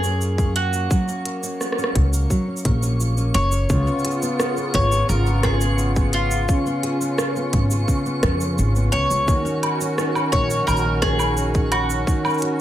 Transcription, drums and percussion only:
0.04 shaker
0.21 shaker
0.38 kick, shaker
0.56 closed hi-hat
0.73 shaker
0.91 kick, shaker
1.08 shaker
1.25 closed hi-hat
1.43 shaker
1.61 cross-stick, shaker
1.72 cross-stick
1.79 shaker
1.84 cross-stick
1.95 kick, closed hi-hat
2.13 shaker
2.30 kick, shaker
2.57 shaker
2.65 kick, closed hi-hat
2.83 shaker
3.00 shaker
3.17 shaker
3.35 closed hi-hat
3.52 shaker
3.70 kick, shaker
3.87 shaker
3.99 shaker
4.05 closed hi-hat
4.11 shaker
4.22 shaker
4.40 cross-stick, shaker
4.57 shaker
4.74 kick, closed hi-hat
4.92 shaker
5.09 shaker
5.26 shaker
5.43 kick, cross-stick, closed hi-hat
5.61 shaker
5.78 shaker
5.96 kick, shaker
6.13 closed hi-hat
6.31 shaker
6.49 kick, shaker
6.66 shaker
6.83 closed hi-hat
7.01 shaker
7.18 cross-stick, shaker
7.36 shaker
7.53 kick, closed hi-hat
7.71 shaker
7.88 kick, shaker
8.06 shaker
8.23 kick, cross-stick, closed hi-hat
8.41 shaker
8.58 shaker
8.76 shaker
8.93 closed hi-hat
9.11 shaker
9.28 kick, shaker
9.46 shaker
9.63 closed hi-hat, low woodblock
9.81 shaker
9.98 cross-stick, shaker
10.15 low woodblock, shaker
10.33 kick, closed hi-hat
10.50 shaker
10.68 low woodblock, shaker
10.77 shaker
11.02 kick, cross-stick, closed hi-hat
11.19 low woodblock, shaker
11.37 shaker
11.55 kick, shaker
11.72 closed hi-hat, low woodblock
11.90 shaker
12.07 kick, shaker
12.25 low woodblock, shaker
12.30 shaker
12.34 shaker
12.38 shaker
12.42 closed hi-hat

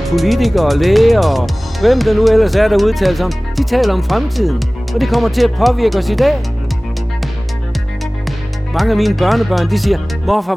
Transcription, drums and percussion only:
0.05 closed hi-hat, cabasa
0.18 closed hi-hat, cabasa
0.31 closed hi-hat, cabasa
0.44 kick, closed hi-hat, high tom, cabasa
0.58 closed hi-hat, high tom, cabasa
0.71 kick, closed hi-hat, cabasa
0.84 snare, closed hi-hat, mid tom, cabasa
0.97 snare, clap, closed hi-hat, mid tom, cabasa
1.10 closed hi-hat, cabasa
1.23 mid tom, open hi-hat, cabasa
1.36 closed hi-hat, mid tom, cabasa
1.49 kick, closed hi-hat, crash
1.75 closed hi-hat
2.01 snare, closed hi-hat
2.27 closed hi-hat
2.53 kick, closed hi-hat
2.79 closed hi-hat
3.05 snare, closed hi-hat
3.31 closed hi-hat
3.58 kick, closed hi-hat
3.84 closed hi-hat
4.10 snare, closed hi-hat
4.36 closed hi-hat
4.62 kick, closed hi-hat
4.88 closed hi-hat
5.01 snare
5.14 snare, closed hi-hat
5.40 closed hi-hat
5.66 kick, closed hi-hat
5.92 closed hi-hat
6.18 snare, closed hi-hat
6.45 closed hi-hat
6.71 kick, closed hi-hat
6.97 closed hi-hat
7.23 snare, closed hi-hat
7.49 closed hi-hat
7.75 kick, closed hi-hat
8.01 closed hi-hat
8.27 snare, closed hi-hat
8.53 closed hi-hat
8.79 kick, closed hi-hat
9.05 closed hi-hat
9.18 snare
9.31 snare, closed hi-hat
9.58 closed hi-hat
9.84 kick, closed hi-hat
10.10 closed hi-hat

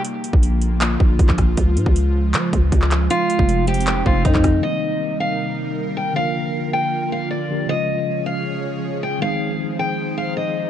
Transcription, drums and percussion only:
0.05 closed hi-hat
0.24 closed hi-hat
0.33 kick
0.43 closed hi-hat
0.62 closed hi-hat
0.81 clap, closed hi-hat
1.00 kick
1.19 kick, closed hi-hat
1.29 kick, clap
1.38 kick, cross-stick, closed hi-hat
1.57 kick, closed hi-hat
1.77 closed hi-hat
1.86 kick
1.96 closed hi-hat
2.34 clap, closed hi-hat
2.53 kick, closed hi-hat
2.72 kick, closed hi-hat
2.82 clap
2.91 clap, closed hi-hat
3.10 closed hi-hat
3.30 closed hi-hat
3.39 kick
3.49 closed hi-hat
3.67 closed hi-hat, open hi-hat
3.74 closed hi-hat
3.80 closed hi-hat
3.87 clap, closed hi-hat
4.06 kick
4.25 kick, closed hi-hat
4.35 kick, clap
4.44 kick, cross-stick, closed hi-hat

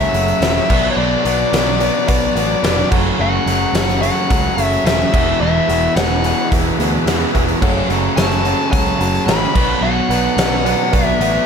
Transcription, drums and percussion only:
0.14 closed hi-hat
0.28 closed hi-hat
0.42 snare, closed hi-hat
0.57 snare
0.70 kick, crash
1.25 closed hi-hat
1.53 snare, closed hi-hat
1.80 closed hi-hat
2.08 kick, closed hi-hat
2.37 closed hi-hat
2.64 snare, closed hi-hat
2.92 kick, crash
3.47 closed hi-hat
3.75 snare, closed hi-hat
3.89 closed hi-hat
4.03 closed hi-hat
4.31 kick, closed hi-hat
4.58 closed hi-hat
4.73 closed hi-hat
4.87 snare, closed hi-hat
5.14 kick, crash
5.70 closed hi-hat
5.97 snare, closed hi-hat
6.24 closed hi-hat
6.52 kick, closed hi-hat
6.80 closed hi-hat
7.07 snare, closed hi-hat
7.35 kick, closed hi-hat
7.49 closed hi-hat
7.62 kick, crash
7.90 closed hi-hat
8.17 snare, closed hi-hat
8.32 closed hi-hat
8.45 closed hi-hat
8.73 kick, closed hi-hat
9.01 closed hi-hat
9.15 closed hi-hat
9.28 snare, closed hi-hat
9.43 snare
9.55 kick, crash
10.11 closed hi-hat
10.38 snare, closed hi-hat
10.66 closed hi-hat
10.93 kick, closed hi-hat
11.21 closed hi-hat

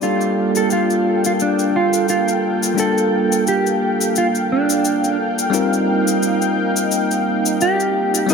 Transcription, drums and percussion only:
0.01 cabasa
0.21 cabasa
0.55 cabasa
0.70 cabasa
0.90 cabasa
1.25 cabasa
1.40 cabasa
1.59 cabasa
1.93 cabasa
2.09 cabasa
2.28 cabasa
2.63 cabasa
2.78 cabasa
2.98 cabasa
3.32 cabasa
3.47 cabasa
3.67 cabasa
4.01 cabasa
4.16 cabasa
4.35 cabasa
4.70 cabasa
4.85 cabasa
5.04 cabasa
5.39 cabasa
5.54 cabasa
5.73 cabasa
6.08 cabasa
6.23 cabasa
6.42 cabasa
6.76 cabasa
6.92 cabasa
7.11 cabasa
7.46 cabasa
7.61 cabasa
7.80 cabasa
8.15 cabasa
8.29 cabasa

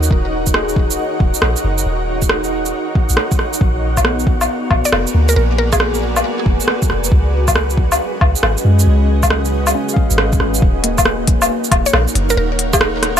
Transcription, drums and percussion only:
0.03 shaker
0.11 kick
0.47 kick, shaker
0.54 cross-stick
0.69 shaker
0.76 kick
0.91 shaker
1.20 kick
1.34 shaker
1.42 cross-stick
1.56 shaker
1.78 shaker
2.22 kick, shaker
2.29 cross-stick
2.44 shaker
2.66 shaker
2.95 kick
3.09 shaker
3.17 cross-stick
3.32 kick, shaker
3.39 cross-stick
3.53 shaker
3.61 kick
3.97 kick, low woodblock, shaker
4.05 cross-stick
4.19 shaker
4.27 kick
4.41 low woodblock, shaker
4.71 kick, low woodblock
4.85 shaker
4.92 cross-stick, low woodblock
5.07 shaker
5.29 shaker
5.73 kick, low woodblock, shaker
5.80 cross-stick
5.94 shaker
6.17 low woodblock, shaker
6.46 kick
6.60 shaker
6.68 cross-stick
6.82 kick, shaker
6.90 cross-stick
7.04 shaker
7.12 kick
7.48 kick, low woodblock, shaker
7.56 cross-stick
7.70 shaker
7.77 kick
7.92 low woodblock, shaker
8.21 kick, low woodblock
8.36 shaker
8.43 cross-stick, low woodblock
8.57 shaker
8.79 shaker
9.23 kick, low woodblock, shaker
9.30 cross-stick
9.45 shaker
9.67 low woodblock, shaker
9.89 shaker
9.96 kick
10.11 shaker
10.18 cross-stick
10.33 kick, shaker
10.40 cross-stick
10.54 shaker
10.62 kick
10.84 open hi-hat
10.98 kick, low woodblock, shaker
11.05 cross-stick
11.27 kick, open hi-hat
11.42 low woodblock, shaker
11.64 shaker
11.71 kick, open hi-hat, low woodblock
11.86 shaker
11.93 cross-stick, low woodblock
12.08 shaker
12.15 open hi-hat
12.30 shaker
12.59 open hi-hat
12.73 kick, low woodblock, shaker
12.81 cross-stick
13.03 cross-stick, open hi-hat

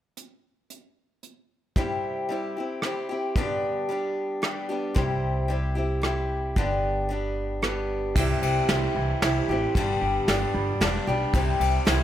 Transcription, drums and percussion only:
0.17 closed hi-hat
0.70 closed hi-hat
1.23 closed hi-hat
1.76 kick
2.82 cross-stick
3.36 kick
4.43 cross-stick
4.96 kick
6.03 cross-stick
6.56 kick
7.63 cross-stick
8.16 kick, crash
8.43 ride
8.69 snare, ride
9.22 snare, ride
9.75 kick, ride
10.28 snare, ride
10.81 snare, ride
11.34 kick, ride
11.61 ride
11.87 snare, ride

